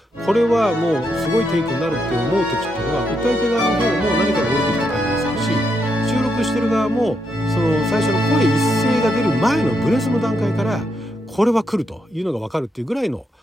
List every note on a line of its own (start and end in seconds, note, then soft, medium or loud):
0.15 0.52 A1 soft
0.15 0.53 A2 soft
0.15 0.78 A2 medium
0.15 0.26 C#3 soft
0.15 1.91 E3 soft
0.15 0.99 E3 soft
0.15 0.51 C#4 soft
0.15 3.55 E4 soft
0.15 0.99 E4 soft
0.15 0.47 E4 soft
0.15 0.47 C#5 medium
0.26 0.38 E3 soft
0.38 0.49 C#3 soft
0.49 0.60 E3 soft
0.49 0.62 E4 soft
0.49 0.60 G#4 soft
0.49 0.55 G#4 soft
0.49 0.61 E5 soft
0.59 0.71 C#3 soft
0.59 0.93 F#4 soft
0.59 0.92 A4 medium
0.59 0.95 A4 medium
0.59 0.91 F#5 medium
0.72 0.82 E3 soft
0.82 0.93 C#3 soft
0.92 1.04 E3 soft
0.92 0.98 G#4 medium
0.92 1.03 B4 soft
0.92 1.06 B4 soft
0.92 0.97 G#5 medium
1.02 1.39 E1 medium
1.02 1.39 E2 soft
1.02 1.14 C#3 soft
1.02 1.88 E3 soft
1.02 1.88 E4 soft
1.02 1.27 A4 medium
1.02 1.24 C#5 medium
1.02 1.25 C#5 medium
1.02 1.11 A5 medium
1.15 1.25 E3 soft
1.24 1.36 C#3 soft
1.24 1.48 C#5 medium
1.24 1.47 E5 medium
1.24 1.46 E5 medium
1.24 1.46 C#6 medium
1.36 1.46 E3 soft
1.46 1.58 C#3 soft
1.46 1.68 B4 medium
1.46 1.68 D5 medium
1.46 1.53 D5 medium
1.46 1.54 B5 medium
1.59 1.69 E3 soft
1.68 1.79 C#3 soft
1.68 1.78 A4 medium
1.68 1.89 C#5 medium
1.68 1.76 A5 medium
1.80 1.90 E3 soft
1.89 2.25 A#1 medium
1.89 2.25 A#2 medium
1.89 2.01 C#3 soft
1.89 2.30 F#3 soft
1.89 3.59 F#3 medium
1.89 2.30 E4 soft
1.89 2.13 G#4 medium
1.89 2.11 B4 medium
1.89 1.96 B4 medium
1.89 2.11 G#5 medium
2.01 2.11 E3 soft
2.11 2.22 F#3 soft
2.11 2.33 F#4 medium
2.11 2.32 A#4 medium
2.11 2.32 F#5 medium
2.22 2.33 E3 soft
2.31 2.43 C#3 soft
2.31 2.73 F#3 medium
2.31 2.73 E4 medium
2.31 2.64 A#4 medium
2.31 2.63 C#5 medium
2.31 2.67 C#5 medium
2.31 2.64 A#5 medium
2.43 2.54 E3 soft
2.53 2.64 F#3 soft
2.64 2.75 E3 soft
2.64 2.69 G#4 medium
2.64 2.74 B4 medium
2.64 2.75 B4 medium
2.64 2.75 G#5 medium
2.74 3.10 A#1 medium
2.74 3.10 A#2 medium
2.74 2.85 C#3 medium
2.74 3.15 F#3 medium
2.74 3.15 E4 medium
2.74 3.08 F#4 medium
2.74 3.06 A#4 medium
2.74 3.07 A#4 medium
2.74 3.06 F#5 medium
2.85 2.96 E3 soft
2.96 3.07 F#3 soft
3.06 3.17 E3 soft
3.06 3.17 E4 medium
3.06 3.10 G#4 medium
3.06 3.12 G#4 medium
3.06 3.10 E5 medium
3.16 3.27 C#3 medium
3.16 3.57 F#3 medium
3.16 3.58 E4 medium
3.16 3.58 F#4 medium
3.16 3.58 A#4 medium
3.16 3.61 A#4 medium
3.16 3.58 F#5 medium
3.28 3.38 E3 medium
3.38 3.49 F#3 medium
3.49 3.59 E3 medium
3.58 3.98 B1 medium
3.58 3.98 B2 medium
3.58 4.00 F#3 medium
3.58 3.98 F#3 medium
3.58 3.99 F#3 medium
3.58 4.00 D4 medium
3.58 3.98 D4 medium
3.58 3.99 D4 medium
3.58 3.80 D5 medium
3.58 3.80 F#5 medium
3.58 3.82 F#5 medium
3.58 3.66 D6 loud
3.79 4.03 C#5 medium
3.79 4.01 E5 medium
3.79 3.87 C#6 medium
4.00 4.44 D2 medium
4.00 4.45 D2 medium
4.00 4.46 F#3 medium
4.00 4.09 F#3 medium
4.00 4.44 F#3 medium
4.00 4.47 D4 medium
4.00 4.44 D4 medium
4.00 4.33 B4 medium
4.00 4.33 D5 medium
4.00 4.34 D5 medium
4.00 4.32 B5 medium
4.22 4.44 G#3 medium
4.33 4.46 A4 medium
4.33 4.45 C#5 medium
4.33 4.47 C#5 medium
4.33 4.38 A5 medium
4.43 4.88 E1 medium
4.43 4.86 E2 medium
4.43 4.88 E2 medium
4.43 4.89 A3 medium
4.43 4.91 A3 medium
4.43 4.90 A3 medium
4.43 4.88 C#4 medium
4.43 4.89 C#4 medium
4.43 4.90 C#4 medium
4.43 4.80 B4 medium
4.43 4.79 D5 medium
4.43 4.80 D5 medium
4.43 4.77 B5 medium
4.78 4.91 A4 medium
4.78 4.89 C#5 medium
4.78 4.92 C#5 medium
4.78 4.84 A5 medium
4.89 5.35 E1 medium
4.89 5.35 E2 medium
4.89 5.36 B3 medium
4.89 5.35 B3 medium
4.89 5.36 D4 medium
4.89 5.38 D4 medium
4.89 5.35 D4 medium
4.89 5.23 G#4 medium
4.89 5.23 B4 medium
4.89 5.26 B4 medium
4.89 5.24 G#5 medium
5.24 5.29 B4 medium
5.24 5.36 D5 medium
5.24 5.35 D5 medium
5.24 5.34 B5 medium
5.35 7.05 A1 medium
5.35 7.05 A2 medium
5.35 5.82 A3 medium
5.35 5.82 A3 soft
5.35 5.82 C#4 medium
5.35 5.82 C#4 soft
5.35 5.83 C#4 soft
5.35 5.84 B4 medium
5.35 5.83 D5 medium
5.35 5.86 D5 medium
5.35 5.82 B5 medium
5.83 7.00 A3 medium
5.83 7.03 A3 soft
5.83 7.01 A3 medium
5.83 7.01 C#4 medium
5.83 7.03 C#4 soft
5.83 7.01 C#4 medium
5.83 7.03 A4 medium
5.83 7.01 C#5 medium
5.83 7.04 C#5 medium
5.83 7.04 A5 medium
7.27 10.76 A1 medium
7.27 10.76 A2 medium
7.27 7.34 A2 medium
7.27 10.76 A3 medium
7.27 10.77 A3 medium
7.27 10.76 C#4 medium
7.27 10.77 C#4 medium
7.27 10.77 A4 medium
7.27 10.77 E5 medium
7.27 10.77 A5 medium
7.34 7.42 A2 medium
7.42 7.49 A2 medium
7.49 7.56 A2 medium
7.57 7.64 A2 medium
7.64 7.70 A2 medium
7.70 7.78 A2 medium
7.78 7.85 A2 medium
7.85 7.92 A2 medium
7.92 7.99 A2 medium
7.99 8.06 A2 medium
8.06 8.13 A2 medium
8.13 8.20 A2 medium
8.20 8.28 A2 medium
8.28 8.35 A2 medium
8.36 8.43 A2 medium
8.43 8.50 A2 medium
8.51 8.58 A2 medium
8.58 8.65 A2 medium
8.65 8.72 A2 medium
8.72 8.80 A2 medium
8.80 8.86 A2 medium
8.86 8.94 A2 medium
8.94 9.02 A2 medium
9.02 9.08 A2 medium
9.08 9.16 A2 medium
9.16 9.23 A2 medium
9.24 9.30 A2 medium
9.30 9.38 A2 medium
9.38 9.45 A2 medium
9.45 9.52 A2 medium
9.53 9.60 A2 medium
9.61 9.68 A2 medium
9.68 9.76 A2 medium
9.76 9.83 A2 medium
9.83 9.90 A2 medium
9.90 9.97 A2 medium
9.97 10.04 A2 medium
10.05 10.12 A2 medium
10.12 10.18 A2 medium
10.18 10.25 A2 medium
10.25 10.32 A2 medium
10.32 10.40 A2 medium
10.40 10.47 A2 medium
10.47 10.54 A2 medium
10.55 10.62 A2 medium
10.62 10.69 A2 medium
10.69 10.76 A2 medium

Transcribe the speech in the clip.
これはもうすごいテイクになるって思う時っていうのは歌い手側の方も何かが降りてきた感じがするし収録してる側もその最初の声一声が出る前のブレスの段階からこれは来るというのが分かるっていうぐらいの